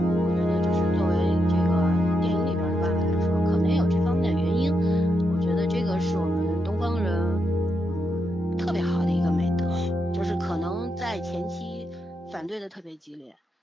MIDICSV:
0, 0, Header, 1, 4, 480
1, 0, Start_track
1, 0, Key_signature, -4, "minor"
1, 0, Tempo, 500000
1, 11978, End_track
2, 0, Start_track
2, 0, Title_t, "Ambient pad"
2, 0, Program_c, 0, 92
2, 0, Note_on_c, 0, 41, 66
2, 0, Note_on_c, 0, 56, 82
2, 0, Note_on_c, 0, 63, 80
2, 0, Note_on_c, 0, 70, 66
2, 7217, Note_off_c, 0, 70, 0
2, 7221, Note_off_c, 0, 63, 0
2, 7225, Note_off_c, 0, 56, 0
2, 7231, Note_on_c, 0, 65, 72
2, 7232, Note_off_c, 0, 41, 0
2, 7375, Note_on_c, 0, 72, 70
2, 7527, Note_on_c, 0, 79, 71
2, 10929, Note_off_c, 0, 65, 0
2, 11073, Note_off_c, 0, 72, 0
2, 11225, Note_off_c, 0, 79, 0
2, 11978, End_track
3, 0, Start_track
3, 0, Title_t, "Synth texture"
3, 0, Program_c, 1, 99
3, 0, Note_on_c, 1, 56, 79
3, 0, Note_on_c, 1, 68, 75
3, 7244, Note_off_c, 1, 56, 0
3, 7249, Note_off_c, 1, 68, 0
3, 11978, End_track
4, 0, Start_track
4, 0, Title_t, "Synth drone"
4, 0, Program_c, 2, 95
4, 0, Note_on_c, 2, 41, 72
4, 0, Note_on_c, 2, 53, 73
4, 7222, Note_off_c, 2, 41, 0
4, 7222, Note_off_c, 2, 53, 0
4, 7233, Note_on_c, 2, 53, 76
4, 7234, Note_on_c, 2, 41, 73
4, 10931, Note_off_c, 2, 53, 0
4, 10932, Note_off_c, 2, 41, 0
4, 11978, End_track
0, 0, End_of_file